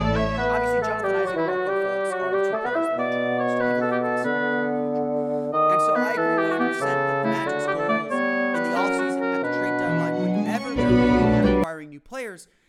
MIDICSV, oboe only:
0, 0, Header, 1, 2, 480
1, 0, Start_track
1, 0, Key_signature, 2, "minor"
1, 0, Tempo, 439560
1, 407, Time_signature, 6, 3, 24, 8
1, 1832, Tempo, 427655
1, 8552, Tempo, 442804
1, 12858, End_track
2, 0, Start_track
2, 0, Title_t, "Oboe"
2, 0, Program_c, 0, 68
2, 47, Note_on_c, 0, 69, 68
2, 172, Note_on_c, 0, 73, 69
2, 188, Note_off_c, 0, 69, 0
2, 406, Note_off_c, 0, 73, 0
2, 413, Note_on_c, 0, 71, 66
2, 879, Note_off_c, 0, 71, 0
2, 895, Note_on_c, 0, 69, 58
2, 1138, Note_on_c, 0, 67, 64
2, 1155, Note_off_c, 0, 69, 0
2, 1368, Note_off_c, 0, 67, 0
2, 1383, Note_on_c, 0, 66, 58
2, 1488, Note_off_c, 0, 66, 0
2, 1502, Note_on_c, 0, 64, 56
2, 1619, Note_on_c, 0, 66, 57
2, 1636, Note_off_c, 0, 64, 0
2, 1844, Note_on_c, 0, 67, 65
2, 1861, Note_off_c, 0, 66, 0
2, 2329, Note_on_c, 0, 66, 58
2, 2346, Note_off_c, 0, 67, 0
2, 2573, Note_on_c, 0, 67, 57
2, 2589, Note_off_c, 0, 66, 0
2, 2810, Note_on_c, 0, 69, 67
2, 2827, Note_off_c, 0, 67, 0
2, 2931, Note_on_c, 0, 71, 64
2, 2947, Note_off_c, 0, 69, 0
2, 3039, Note_on_c, 0, 76, 68
2, 3056, Note_off_c, 0, 71, 0
2, 3278, Note_off_c, 0, 76, 0
2, 3301, Note_on_c, 0, 74, 67
2, 3753, Note_off_c, 0, 74, 0
2, 3760, Note_on_c, 0, 73, 67
2, 3995, Note_on_c, 0, 71, 75
2, 4012, Note_off_c, 0, 73, 0
2, 4219, Note_off_c, 0, 71, 0
2, 4226, Note_on_c, 0, 69, 66
2, 4337, Note_off_c, 0, 69, 0
2, 4344, Note_on_c, 0, 67, 61
2, 4400, Note_off_c, 0, 67, 0
2, 4468, Note_on_c, 0, 69, 68
2, 4703, Note_off_c, 0, 69, 0
2, 4710, Note_on_c, 0, 71, 74
2, 5184, Note_off_c, 0, 71, 0
2, 6158, Note_on_c, 0, 75, 86
2, 6631, Note_on_c, 0, 71, 75
2, 6648, Note_off_c, 0, 75, 0
2, 6877, Note_on_c, 0, 69, 85
2, 6894, Note_off_c, 0, 71, 0
2, 7114, Note_on_c, 0, 67, 77
2, 7131, Note_off_c, 0, 69, 0
2, 7255, Note_on_c, 0, 66, 73
2, 7272, Note_off_c, 0, 67, 0
2, 7344, Note_off_c, 0, 66, 0
2, 7351, Note_on_c, 0, 67, 73
2, 7587, Note_off_c, 0, 67, 0
2, 7599, Note_on_c, 0, 69, 82
2, 8067, Note_off_c, 0, 69, 0
2, 8077, Note_on_c, 0, 64, 69
2, 8330, Note_on_c, 0, 66, 75
2, 8347, Note_off_c, 0, 64, 0
2, 8557, Note_off_c, 0, 66, 0
2, 8564, Note_on_c, 0, 67, 74
2, 8614, Note_off_c, 0, 67, 0
2, 8687, Note_on_c, 0, 69, 70
2, 8789, Note_off_c, 0, 69, 0
2, 8795, Note_on_c, 0, 74, 76
2, 8900, Note_off_c, 0, 74, 0
2, 9033, Note_on_c, 0, 73, 75
2, 9507, Note_on_c, 0, 71, 63
2, 9524, Note_off_c, 0, 73, 0
2, 9740, Note_on_c, 0, 70, 69
2, 9756, Note_off_c, 0, 71, 0
2, 9979, Note_off_c, 0, 70, 0
2, 9985, Note_on_c, 0, 66, 59
2, 10094, Note_off_c, 0, 66, 0
2, 10226, Note_on_c, 0, 70, 59
2, 10464, Note_off_c, 0, 70, 0
2, 10471, Note_on_c, 0, 71, 58
2, 11188, Note_off_c, 0, 71, 0
2, 11932, Note_on_c, 0, 71, 50
2, 12646, Note_on_c, 0, 74, 50
2, 12662, Note_off_c, 0, 71, 0
2, 12858, Note_off_c, 0, 74, 0
2, 12858, End_track
0, 0, End_of_file